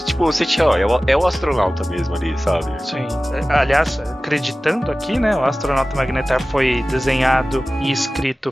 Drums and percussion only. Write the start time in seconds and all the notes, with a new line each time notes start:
0.08 kick, mid tom, shaker
0.26 shaker
0.57 mid tom, shaker
0.71 shaker
0.89 shaker
1.02 kick, mid tom
1.21 shaker
1.34 kick, clap, shaker
1.52 mid tom, shaker
1.83 shaker
1.97 mid tom, shaker
2.16 shaker
2.47 mid tom, shaker
2.62 shaker
2.79 shaker
2.92 mid tom
3.10 shaker
3.24 shaker
3.42 mid tom, shaker
3.55 kick
3.74 shaker
3.87 kick, clap, mid tom, shaker
4.05 shaker
4.37 mid tom, shaker
4.51 shaker
4.69 shaker
4.82 kick, mid tom
5.00 shaker
5.14 kick, shaker
5.32 shaker
5.46 mid tom
5.64 shaker
5.77 shaker
5.95 mid tom, shaker
6.08 kick
6.26 shaker
6.40 kick, clap, mid tom, shaker
6.58 shaker
6.89 mid tom, shaker
7.03 shaker
7.09 shaker
7.14 shaker
7.20 shaker
7.24 shaker
7.34 mid tom
7.52 shaker
7.66 shaker
7.84 mid tom, shaker
8.15 shaker